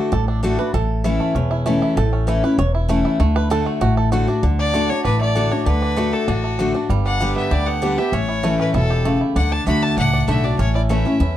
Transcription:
Already playing: D3 A3 D4 F#4
0.12 A1 A2 A4
0.28 D4
0.43 D3 A3 D4 F#4
0.58 D4 F#4 B4
0.74 A1 A2 A4
1.04 E3 A3 C#4 E4
1.20 A3
1.35 E1 E2 C#4
1.51 E4
1.66 E3 A3 C#4 E4
1.82 E4
1.97 A1 A2 A4
2.13 C#4
2.27 E3 A3 C#4 E4
2.44 C#4 E4 B4
2.58 E1 E2 C#5
2.75 E4
2.88 E3 A3 C#4 E4
3.05 E4
3.20 D2 D3 A3
3.36 B4
3.50 D3 A3 D4 F#4 A4
3.66 A3
3.81 A1 A2 F#4
3.97 A4
4.12 D3 A3 D4 F#4
4.27 D4 F#4
4.43 D2 D3
4.59 D4 D5
4.74 D3 A3 D4 F#4
4.89 D4 F#4 C#5
5.04 A1 A2 D4 B4
5.21 A3 D5
5.35 D3 A3 D4 F#4
5.51 D4 F#4 C#5
5.66 D2 D3 B4
5.82 D4
5.96 D3 A3 D4 F#4
6.13 D4 A4
6.28 A1 A2 D4 F#4
6.44 A3
6.59 D3 A3 D4 F#4
6.74 D4 F#4
6.89 G1 G2 G3
7.06 D4 F#5
7.20 D3 G3 B3 G4
7.36 B3 E5
7.51 D2 D3 G4 D5
7.67 B3 F#5
7.82 D3 G3 B3 D4 G4
7.98 B3 G4 E5
8.12 A1 A2 C#4 C#5
8.29 E4
8.43 E3 A3 C#4 E4
8.60 C#4 B4
8.74 E1 B2 E4 A4
8.90 G4
9.05 C#3 A3
9.21 E4
9.36 D2 D3 D4 F#5
9.52 D4 A5
9.67 D2 D3 A3 D4 F#4 B5
9.83 D4 A5
9.97 C#2 A2 D4 F#5
10.13 D4
10.28 B1 D3 A3 D4 F#4 E5
10.44 D4 F#4 D5
10.59 A1 A2 C#4 C#5
10.75 E4 D5
10.89 E3 A3 C#4 E4 E5
11.05 C#4 E4
11.20 E2 E4

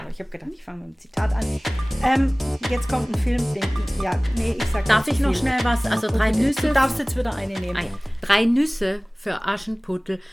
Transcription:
1.17 kick, closed hi-hat, ride, cabasa
1.30 closed hi-hat, cabasa
1.42 D2, open hi-hat, ride, cabasa
1.54 closed hi-hat, cabasa
1.66 kick, clap, closed hi-hat, ride, cabasa
1.79 closed hi-hat, cabasa, high woodblock
1.91 D1, open hi-hat, ride, cabasa
2.04 closed hi-hat, cabasa, high woodblock
2.15 kick, closed hi-hat, ride, cabasa
2.28 closed hi-hat, cabasa
2.40 D2, open hi-hat, ride, cabasa
2.53 closed hi-hat, cabasa
2.64 kick, clap, closed hi-hat, ride, cabasa
2.77 closed hi-hat, cabasa, high woodblock
2.89 D2, open hi-hat, ride, cabasa
3.02 closed hi-hat, cabasa
3.14 kick, closed hi-hat, ride, cabasa
3.27 closed hi-hat, cabasa
3.38 D2, open hi-hat, ride, cabasa
3.51 closed hi-hat, cabasa
3.63 kick, clap, closed hi-hat, ride, cabasa
3.76 closed hi-hat, cabasa, high woodblock
3.87 D1, open hi-hat, ride, cabasa
4.00 closed hi-hat, cabasa, high woodblock
4.12 kick, closed hi-hat, ride, cabasa
4.25 clap, closed hi-hat, cabasa
4.37 D2, open hi-hat, ride, cabasa
4.50 cabasa
4.61 kick, clap, closed hi-hat, ride, cabasa
4.74 closed hi-hat, cabasa, high woodblock
4.86 D2, open hi-hat, ride, cabasa
4.99 closed hi-hat, cabasa
5.10 kick, closed hi-hat, ride, cabasa
5.23 closed hi-hat, cabasa
5.35 A1, open hi-hat, ride, cabasa
5.48 closed hi-hat, cabasa
5.59 kick, clap, closed hi-hat, ride, cabasa
5.72 closed hi-hat, cabasa, high woodblock
5.84 A2, open hi-hat, ride, cabasa
5.97 closed hi-hat, cabasa, high woodblock
6.09 kick, closed hi-hat, ride, cabasa
6.22 closed hi-hat, cabasa
6.33 A1, open hi-hat, ride, cabasa
6.46 closed hi-hat, cabasa
6.58 kick, clap, closed hi-hat, ride, cabasa
6.71 closed hi-hat, cabasa, high woodblock
6.83 A1, open hi-hat, ride, cabasa
6.95 closed hi-hat, cabasa
7.07 kick, closed hi-hat, ride, cabasa
7.20 closed hi-hat, cabasa
7.32 G1, open hi-hat, ride, cabasa
7.45 closed hi-hat, cabasa
7.56 kick, clap, closed hi-hat, ride, cabasa
7.69 closed hi-hat, cabasa, high woodblock
7.81 G2, open hi-hat, ride, cabasa
7.94 closed hi-hat, cabasa, high woodblock
8.06 kick, closed hi-hat, ride, cabasa
8.18 clap, closed hi-hat, cabasa
8.30 G1, open hi-hat, ride, cabasa
8.43 closed hi-hat, cabasa
8.54 kick, clap, closed hi-hat, ride, cabasa
8.67 closed hi-hat, cabasa, high woodblock
8.79 G1, open hi-hat, ride, cabasa
8.92 closed hi-hat, cabasa

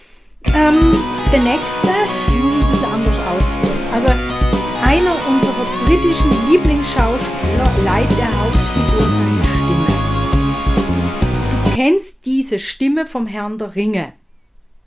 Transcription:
0.46 B2 F5, kick, closed hi-hat
0.69 B3, closed hi-hat
0.73 D#5
0.82 kick
0.90 D#4, snare, closed hi-hat
0.97 B4
1.15 B3 G#4, closed hi-hat
1.27 kick
1.38 F#4 A#4, closed hi-hat
1.60 D#4 B4, closed hi-hat
1.82 F#3, snare, closed hi-hat
2.04 B3, closed hi-hat
2.09 C#5
2.28 C#3, kick, closed hi-hat
2.50 G#3, closed hi-hat
2.62 kick
2.73 C#4, snare, closed hi-hat
2.96 G#3, closed hi-hat
3.06 kick
3.17 F4, closed hi-hat
3.40 C#4, kick, closed hi-hat
3.63 F3, snare, closed hi-hat
3.86 G#3, closed hi-hat
4.08 B2 F5, kick, closed hi-hat
4.30 B3 D#5, closed hi-hat
4.41 kick
4.53 D#4 B4, snare, closed hi-hat
4.75 B3 G#4, closed hi-hat
4.86 kick
4.97 F#4 A#4, closed hi-hat
5.20 D#4 B4, closed hi-hat
5.42 F#3, snare, closed hi-hat
5.65 B3 C#5, closed hi-hat
5.87 C#3, kick, closed hi-hat
6.10 G#3, closed hi-hat
6.20 kick
6.31 C#4, snare, closed hi-hat
6.54 G#3, closed hi-hat
6.65 kick
6.76 F4, closed hi-hat
6.99 C#4, kick, closed hi-hat
7.19 F3, snare
7.42 G#3, mid tom
7.55 floor tom
7.63 B1 B2 D#3 F#3 B3 D#4 B4, kick, crash
7.77 kick
7.85 G#1 F#3 B3 D#4 B4, closed hi-hat
8.08 B2 D#3 F#3 B3 D#4 B4, snare, closed hi-hat
8.31 B1 F#3 B3 D#4 B4, closed hi-hat
8.53 B1 F#3 B3 D#4 B4 D#5, kick, closed hi-hat
8.75 D#2 B2 D#3 F#3 B3 D#4 B4, closed hi-hat
8.88 kick
8.98 B1 F#3 B3 D#4 B4, snare, closed hi-hat
9.10 G#2
9.19 F#3 B3 D#4 B4, closed hi-hat
9.41 C#2 C#3 G#3 C#4 F4 G#4 C#5, kick, closed hi-hat
9.55 kick
9.62 C#4 F4 G#4, closed hi-hat
9.86 G#1 C#3 G#3 C#4 F4 G#4, snare, closed hi-hat
10.08 C#4 F4 G#4, closed hi-hat
10.32 C#3 G#3 C#4 F4 G#4 C#5, kick, closed hi-hat
10.45 snare
10.54 C#3 G#3 C#4 F4 G#4, closed hi-hat
10.67 kick
10.77 G#3 C#4 F4 G#4, snare, closed hi-hat
10.89 F2
10.98 C#4 F4 G#4, closed hi-hat
11.21 B1 B2 D#3 F#3 B3 D#4 B4, kick, closed hi-hat
11.33 kick
11.41 G#1 F#3 B3 D#4 B4, closed hi-hat
11.63 B2 D#3 F#3 B3 D#4 B4, snare, closed hi-hat

